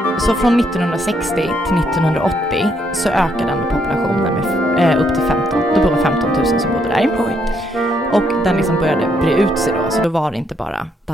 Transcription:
0.04 F2 F3 C4 A4 D6
0.20 F2 F3 C4 A4 C6
0.37 F2 F3 C4 A4 C6
0.57 F2 F3 C4 A4
0.76 F2 F3 C4 A4
0.93 F2 F3 C4 A4
1.12 A#2 F3 D4 A#4
1.29 A#2 F3 D4 A#4 F5
1.47 A#2 F3 D4 A#4 C6
1.66 A#2 F3 D4 A#4 A#5
1.84 C3 E3 C4 A#4 A5
2.03 C3 E3 C4 A#4 G5
2.20 F2 F3 C4 G5
2.24 A4
2.40 F2 F3 C4 A4
2.59 F2 F3 C4 F4 F5
2.78 F2 F3 C4 C5
2.96 F2 F3 C4 A#4
3.14 F2 F3 C4 A4
3.33 A#2 A#3 F4 D5 G5
3.63 C4
3.70 C3 D4 F5
3.89 A#3
4.05 A#2 G3 G4
4.25 F3
4.42 A2 C4 F4 F5
4.63 D#5
4.79 C3 D#4 D#5
4.98 F5
5.16 A#2 F4 D#5 G5
5.51 A#2 D4 G4 D5 F5
5.69 D#4
5.87 D4 F4 D5 F5
6.06 A#3
6.24 D#2 C4 G4 D#5 G5
6.43 A#3 D5
6.61 F2 A#3 A4 C5 F5
6.98 A3 C5 F5
7.28 G5
7.37 A5
7.53 F5
7.74 A#2 A#3 G4 A#4 F5
7.91 D5 A#5
8.02 C4
8.08 A#2 D4 F4 A#4 F5
8.27 A#3 D5 A#5
8.45 A#2 G3 G4 A#4 F5
8.63 F3 D5 A#5
8.82 A2 C4 F4 C5 F5
9.01 D#5 A5
9.18 A2 G4 C5 F5
9.37 D#5 A5
9.54 A2 F4 C5 F5
9.73 D#5 A5
9.90 A2 A3 E4 A4 F5

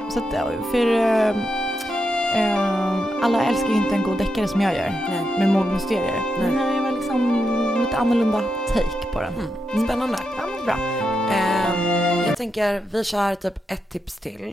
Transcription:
Already playing: C4 D4
0.00 A3 A4
0.59 G3 G4 A4
1.09 F4
1.25 G4 G5
1.73 G4
1.89 F4 F5
2.37 F4
2.52 D4
2.56 D5
3.01 D4
3.17 C4 C5
3.26 C4
3.34 C4
3.42 C4
3.49 C4
3.57 C4
3.67 C4
3.73 C4
3.85 D4
4.21 C5
4.39 D5
4.52 F4
4.56 F5
4.86 G4 G5
5.04 F4 F5
5.18 F4
5.23 F5
5.54 C5 D5
5.60 D4 D5
5.70 C5
5.83 C4 C5
6.46 D4 D5
6.55 D4
6.61 D4
6.69 D4
6.77 D4
6.84 D4
6.91 D4
6.99 D4
7.05 D4
7.11 C4 C5
7.30 D5
7.34 F4
7.42 D4 D5
7.75 C4 C5
8.05 C5
8.22 D4 D5
8.38 C4 C5
9.69 C5
9.76 D5
9.85 C5
9.93 D5
10.01 C5
10.08 D5
10.17 C5
10.26 D5
10.33 C5
10.41 D5
10.48 C5
10.57 D5
10.65 C3 C4 C5
11.00 A2 A3 A4
11.44 D4 F4
11.49 D5
11.62 F3 F4 F5
12.11 F4
12.26 D3 D4 D5

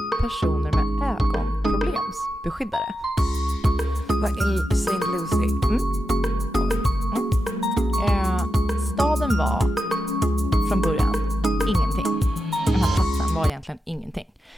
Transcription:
0.12 C#6, cross-stick
0.42 C#2 G#3 C#4 F4 G#4
0.73 G#1 G#3 C#4 D#4 G#4 C#6, kick
1.20 G#1 G#3 C#4 D#4 G#4 C#6, kick
1.34 cross-stick
1.64 F#1 G#3 C#4 D#4 G#4 D#6
1.81 cross-stick
1.96 C#6
2.73 A#5
3.04 C6
3.17 C#2 F3 G#3 C#4 F4 G#4 C#6, kick, crash, shaker
3.34 shaker
3.49 shaker
3.64 C#2 G#3 C#4 F4 G#4 C#6, kick, shaker
3.79 cross-stick, shaker
3.95 shaker
4.09 C2 G#3 C#4 F4 G#4 D#6, shaker
4.26 shaker
4.40 C#2 F6, shaker
4.57 shaker
4.70 G#3 C#4 F4 G#4, kick, shaker
4.87 D#6, cross-stick, shaker
5.02 C#6, cross-stick, shaker
5.18 shaker
5.31 C#2 G#3 C#4 F4 G#4, shaker
5.48 shaker
5.62 F#1 F#3 A#3 C#4 F#4 G#4 C#6, kick, shaker
5.79 shaker
5.94 shaker
6.09 F#1 A#3 C#4 F#4 G#4 C#6, shaker
6.24 cross-stick, shaker
6.40 shaker
6.54 F1 A#3 C#4 F#4 G#4 D#6, shaker
6.71 cross-stick, shaker
6.85 F#1 C#6, kick, shaker
7.01 shaker
7.15 A#3 C#4 F#4 G#4, shaker
7.32 kick, shaker
7.47 cross-stick, shaker
7.63 A#5, shaker
7.76 A#1 A#3 C#4 F#4 G#4, shaker
7.93 C#6, shaker
8.07 C#2 F3 G#3 C#4 F4 G#4 C#6, kick, shaker
8.24 shaker
8.39 closed hi-hat, shaker
8.54 C#2 G#3 C#4 F4 G#4 C#6, kick, shaker
8.69 cross-stick, shaker
8.86 shaker
8.99 C2 G#3 C#4 F4 G#4 D#6, closed hi-hat, shaker
9.16 shaker
9.30 C#2 F6, shaker
9.46 shaker
9.60 G#3 C#4 F4 G#4, kick, closed hi-hat, shaker
9.77 D#6, cross-stick, shaker
9.91 C#6, cross-stick, shaker
10.08 shaker
10.22 C#2 G#3 C#4 F4 G#4, closed hi-hat, shaker
10.38 shaker
10.52 G#1 D#3 G#3 C#4 D#4 G#4 C#6, kick, shaker
10.69 shaker
10.83 cross-stick, closed hi-hat, shaker
10.99 G#1 G#3 C#4 D#4 G#4 C#6, kick, shaker
11.14 cross-stick, shaker
11.30 shaker
11.44 F#1 G#3 C#4 D#4 G#4 D#6, closed hi-hat, shaker
11.61 cross-stick, shaker
11.75 G#1 C#6, kick, reverse cymbal, shaker
11.91 shaker
12.05 G#3 C#4 D#4 G#4, closed hi-hat, shaker
12.22 kick, shaker
12.36 high tom, shaker
12.52 A#5, shaker
12.66 C2 G#3 C#4 D#4 G#4, closed hi-hat, mid tom, shaker
12.83 C6, floor tom, shaker
12.97 C#2 F3 G#3 C#4 F4 G#4 C#6, kick, crash, shaker
13.14 shaker
13.28 closed hi-hat, shaker
13.44 C#2 G#3 C#4 F4 G#4 C#6, kick, shaker

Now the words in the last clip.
personer med ögonproblems beskyddare. Vad är St. Lucie? Mm. Oj. Eh, staden var från början ingenting. Den här platsen var egentligen ingenting.